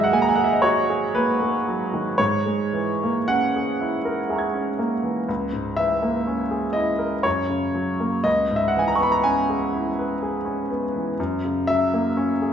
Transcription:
Already playing: G#2 D#3 F#3 G#3 D#5 E5
0.04 F#5
0.12 A#3 G#5
0.22 A#5
0.29 G#5
0.36 G#4 F#5
0.44 E5
0.53 D#5
0.62 F#4 C#5
0.90 G#4
1.15 A#3 B4
1.42 G#3
1.68 F#3
1.94 D#3
2.18 G#2 C#5
2.46 G#3
2.73 E3
3.03 A#3
3.28 C#4 F#5
3.56 G#4
3.81 E4
4.05 A#4
4.29 G#4 E5 A#5
4.36 C#6 G#6
4.53 C#4
4.79 A#3
5.03 E3
5.29 C#2
5.53 G#2
5.76 E3 E5
6.02 A#3
6.27 C#4
6.51 G#4
6.73 E4 D#5
6.99 A#4
7.23 F#2 C#5
7.50 C#3
7.75 F#3
8.00 A#3
8.24 C#2 D#5
8.51 G#2
8.56 E5
8.68 F#5
8.77 E3 G#5
8.88 A#5
8.95 C#6
9.00 B3 B5
9.12 A#5
9.24 C#4 G#5
9.50 G#4
9.74 E4
9.99 B4
10.23 G#4
10.45 C#4
10.70 B3
10.96 E3
11.20 F#2
11.45 C#3
11.67 F#3 E5
11.94 A#3
12.17 C#4
12.42 G#4

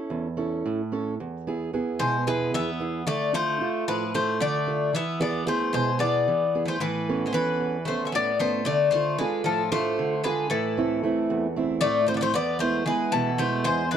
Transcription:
Already playing: C#4 E4 A4
0.10 E2
0.37 C#4 E4 A4
0.66 A2
0.92 C#4 E4 A4
1.20 E2
1.47 B3 E4 G#4
1.73 B3 E4 G#4
1.99 B2 G#3 C5
2.27 G#3 B3 E4 G#4 B4
2.54 E2 B3 E5
2.80 B3 E4 G#4
3.07 D3 A3 D5
3.33 A3 D4 F4 A4 C5
3.61 D4 F4 A4
3.88 A2 F3 B4
4.14 A3 D4 F4 A4 C5
4.40 D3 A3 D5
4.67 D4 F4 A4
4.93 E3 B3 E5
5.20 B3 E4 G#4 D5
5.46 A3 B3 E4 G#4 C5
5.73 B2 G#3 C5
5.98 B3 E4 G#4 D5
6.28 E3
6.55 B3 E4 G#4
6.66 A3 C5
6.80 A2 E3 B4
7.09 B3 C#4 A4
7.26 G#3 C5
7.33 E3 B3 C#4 A4 B4
7.60 E2
7.85 A3 B3 C#4 A4 C5
8.05 C#4 E5
8.12 A2 B3 D5
8.39 A3 B3 C#4 A4 C5
8.65 D3 A3 D5
8.91 A3 D4 F4 C5
8.95 A4
9.18 G#3 D4 F4 A4 B4
9.44 A2 F3 A4
9.71 A3 D4 F4 A4 C5
9.99 D3
10.24 G#3 D4 F4 A4 B4
10.50 A2 E3 A4
10.77 A3 C4 E4
11.03 A3 C4 E4
11.30 E2
11.56 A3 C4 E4
11.81 A2 A3 D5
12.07 A3 C4 E4 C5
12.14 B3 D5
12.21 A3 C5
12.34 E2 B3 D5
12.59 G#3 A3 B3 E4 C5
12.86 G#3 B3 E4 B4
13.12 B2 E3 A4
13.38 G#3 A3 B3 E4 C5
13.64 E2 G#3 C5
13.91 G#3 B4

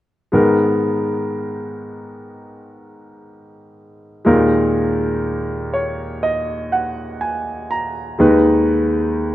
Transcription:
0.32 G#2 D#3 G#3 B3 A#4
4.25 D#2 A#2 G#3 D#4 A#4
5.73 C#5
6.23 D#5
6.72 F#5
7.21 G#5
7.71 A#5
8.19 D#2 D#3 G#3 D#4 B4

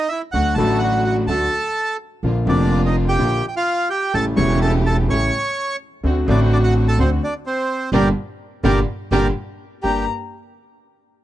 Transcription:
0.09 E4 E5
0.32 D2 D3 F#3 A3 D4 F#4 F#5
0.55 A1 A2 D3 F#3 A3 D4 F#4 A4 A5
0.60 F#4
0.79 F#5
0.83 F#4
1.04 F#4 F#5
1.27 D2 D3 F#3 A3 D4 F#4 A4 A5
2.23 A#1 A#2 D3 F3 A#3 D4 F4
2.45 F1 F2 D3 F3 A#3 D4 F4 D5
2.86 D#4 D#5
3.08 G4 G5
3.18 A#1 A#2 D3 F3 A#3 D4 F4
3.48 G5
3.56 F4 F5
3.90 G4 G5
4.14 A1 A2 C#3 G3 A3 C#4 E4 G4 A4 A5
4.34 E1 E2 C#3 G3 A3 C#4 G4 C#5 C#6
4.38 E4
4.62 A4 A5
4.86 A4 A5
5.08 A1 A2 C#3 G3 A3 C#4 E4 G4 C#5 C#6
6.03 D2 D3 A3 C4 D4 F#4
6.27 A1 A2 D3 A3 C4 D4 F#4 D5
6.31 F#4
6.52 D4 D5
6.64 F#4 F#5
6.88 A4 A5
6.98 D2 D3 A3 C4 D4 F#4 C5
7.24 D4 D5
7.46 C4 C5
7.92 G1 A#2 D3 G3 A#3 D4 G4 A#4 D5
8.64 G1 A#2 D3 G3 A#3 D4 G4 A#4 D5
9.11 G1 A#2 D3 G3 A#3 D4 G4 A#4 D5
9.83 G1 G2 A#3 D4 G4 A#5

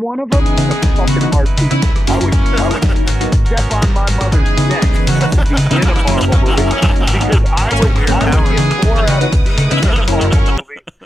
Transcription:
0.32 C#2 E3 G#3 B3 C#4 D#4 E4 G#4 B4, kick, closed hi-hat
0.46 closed hi-hat
0.57 C#3 E3 G#3 B3 C#4 D#4 E4 B4, open hi-hat
0.70 D#4 E4 B4, muted fingered electric bass stroke, cross-stick, closed hi-hat
0.82 C#2 E3 G#3 B3 C#4 D#4 E4 B4 D#5, kick, snare, closed hi-hat
0.95 D#4 E4 B4, closed hi-hat
1.07 C#3 G#3 D#4 E4 F#4 B4, open hi-hat
1.21 E3 B3 C#4 D#4 F#4, closed hi-hat
1.32 C#2, kick, closed hi-hat
1.45 D#4 E4 B4, muted fingered electric bass stroke, closed hi-hat
1.57 C#3 G#3 D#4 E4 B4, open hi-hat
1.70 C#3 E3 B3 C#4 D#4 E4 B4, closed hi-hat
1.82 C#2 G#3 D#4 E4 B4, kick, snare, closed hi-hat
1.96 cross-stick, closed hi-hat
2.07 F#1 F#3 A#3 C#4 E4 A#4, open hi-hat
2.20 F#1 C#4 E4 A#4, closed hi-hat
2.32 F#2 F#3 A#3 C#4 E4 A#4, kick, closed hi-hat
2.46 closed hi-hat
2.57 F#1 F#3 A#3 C#4 E4 A#4, open hi-hat
2.70 C#4 E4 A#4, muted fingered electric bass stroke, cross-stick, closed hi-hat
2.82 F#2 F#3 A#3 C#4 D#4, kick, snare, closed hi-hat
2.95 C#4 E4 A#4, closed hi-hat
3.07 G#1 B3 C#4 F#4 A#4, open hi-hat
3.20 F#3 A#3 B3 D#4, closed hi-hat
3.32 G#2, kick, closed hi-hat
3.45 C#4 F#4 A#4, closed hi-hat
3.57 G#1 B3 C#4 F#4 A#4, open hi-hat
3.70 G#1 C#4 F#4 A#4, closed hi-hat
3.82 B3 A#4, kick, snare, closed hi-hat
3.96 closed hi-hat
4.07 G#1 B3 C#4 F#4 A#4, open hi-hat
4.21 G#1, cross-stick, closed hi-hat
4.32 C#2 E3 G#3 B3 C#4 D#4 E4 G#4 B4, kick, closed hi-hat
4.46 closed hi-hat
4.56 C#3 E3 G#3 B3 C#4 D#4 E4 B4, open hi-hat
4.70 D#4 E4 B4, muted fingered electric bass stroke, cross-stick, closed hi-hat
4.81 C#2 E3 G#3 B3 C#4 D#4 E4 B4 D#5, kick, snare, closed hi-hat
4.95 D#4 E4 B4, closed hi-hat
5.07 C#3 G#3 D#4 E4 F#4 B4, open hi-hat
5.20 E3 B3 C#4 D#4 F#4, closed hi-hat
5.32 C#2, kick, closed hi-hat
5.45 D#4 E4 B4, closed hi-hat
5.57 C#3 G#3 D#4 E4 B4, open hi-hat
5.70 C#3 E3 B3 C#4 D#4 E4 B4, closed hi-hat
5.82 C#2 G#3 E4, kick, snare, closed hi-hat
5.96 cross-stick, closed hi-hat
6.07 F#1 F#3 A#3 C#4 E4 A#4, open hi-hat
6.20 F#1 E4 A#4, closed hi-hat
6.32 F#2 F#3 A#3 C#4 E4 A#4, kick, closed hi-hat
6.46 C#4, closed hi-hat
6.57 F#1 F#3 A#3 C#4 E4 A#4, open hi-hat
6.70 C#4 E4 A#4, muted fingered electric bass stroke, cross-stick, closed hi-hat
6.82 F#2 F#3 A#3 C#4 D#4 E4 A#4, kick, snare, closed hi-hat
6.95 E4 A#4, closed hi-hat
7.07 G#1 B3 C#4 F#4 A#4, open hi-hat
7.20 F#3 A#3 B3 D#4, closed hi-hat
7.32 G#2, kick, closed hi-hat
7.45 C#4 F#4 A#4, closed hi-hat
7.57 G#1 B3 C#4 F#4 A#4, open hi-hat
7.70 G#1 C#4 F#4 A#4, closed hi-hat
7.82 B3 C#4 F#4 A#4, kick, snare, closed hi-hat
7.96 cross-stick, closed hi-hat
8.07 G#1 F#3 A#3 B3 C#4 F#4 A#4, open hi-hat
8.20 G#1 F#3 A#3 B3 C#4 F#4 A#4, cross-stick, closed hi-hat
8.32 C#2 E3 G#3 B3 D#4 E4 G#4 B4 D#6, kick, closed hi-hat
8.46 closed hi-hat
8.57 C#3 E3 G#3 B3 C#4 D#4 E4 B4, open hi-hat
8.70 D#4 E4 B4, muted fingered electric bass stroke, cross-stick, closed hi-hat
8.82 C#2 E3 G#3 B3 C#4 D#4 E4 B4 D#5, kick, snare, closed hi-hat
8.95 D#4 E4 B4, closed hi-hat
9.07 C#3 G#3 D#4 E4 F#4 B4, open hi-hat
9.21 E3 B3 C#4 D#4 F#4, closed hi-hat
9.32 C#2, kick, closed hi-hat
9.45 D#4 E4 B4, muted fingered electric bass stroke, closed hi-hat
9.57 C#3 G#3 D#4 E4 B4, open hi-hat
9.70 C#3 E3 B3 C#4 D#4 E4 B4, closed hi-hat
9.82 C#2 G#3 D#4 E4 B4, kick, snare, closed hi-hat
9.96 cross-stick, closed hi-hat
10.07 F#1 F#3 A#3 C#4 E4 A#4 F#5, open hi-hat
10.21 F#1, closed hi-hat
10.32 F#2 F#3 A#3 C#4 E4 A#4, kick, closed hi-hat
10.46 muted fingered electric bass stroke, closed hi-hat

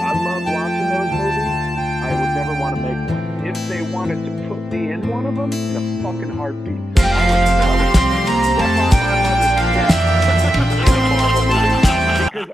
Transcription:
Already playing: F2 F3 G3 A3 F4 A5
0.13 F3 F4
0.46 A3 G5
0.79 G3
1.11 D2 F4 A5
1.45 F4
1.76 F4 G5
2.09 D3 F4
2.43 F4
2.75 A3
3.08 A2 E3 A3 C4 E4
3.39 D4
3.55 E4
3.72 C4
4.04 E3 E4
4.38 C4
4.71 A3
5.03 A2 C4
5.35 D4
5.52 E4
5.68 C4
6.00 A#2
6.33 A2
6.66 G2
6.95 F1 F2 F3 G3 C4 F4 G4 A4 C5 F5 G5, kick, crash, shaker
7.03 G3 G5
7.11 F3 F5
7.29 G3 C4 F4 A4, ride, shaker
7.46 C4 F4 A4, shaker
7.61 C4 C6, ride, shaker
7.78 C4 F4 A4
7.94 C2 F3 G3 C4 F4 A4 C6, kick, snare, ride, shaker
8.11 shaker
8.25 G3 A#3 C4 F4 A4 A#5, ride, shaker
8.43 C4 F4 A4, shaker
8.57 F2 A3 A5, ride
8.75 C4 F4 A4, shaker
8.90 A#1 A#2 G3 A#3 D4 F4 A4 D5 G5, kick, ride, shaker
9.24 A#3 D4 F4 A4, ride, shaker
9.41 D4 F4 A4, shaker
9.55 F3 F5, ride, shaker
9.73 D4 F4 A4
9.88 F2 E3 A#3 D4 A4 E5, snare, ride, shaker
10.06 shaker
10.22 A#3 D4 F4 A4, ride, shaker
10.38 D4 F4 A4, shaker
10.54 A#1, ride
10.70 D4 F4 A4, shaker
10.84 A1 A2 E3 A3 C4 E4 A4 C5 C6, kick, ride, shaker
11.19 A3 C4 E4 A4, ride, shaker
11.36 A3 C4 E4 A4, shaker
11.49 A3 A5, ride, shaker
11.69 A3 C4 E4 A4
11.82 E2 A2 G3 G5, kick, snare, ride, shaker
11.86 E3 A3 C4 E4 A4
12.01 shaker
12.15 A3 C4 E4 A4, ride, shaker

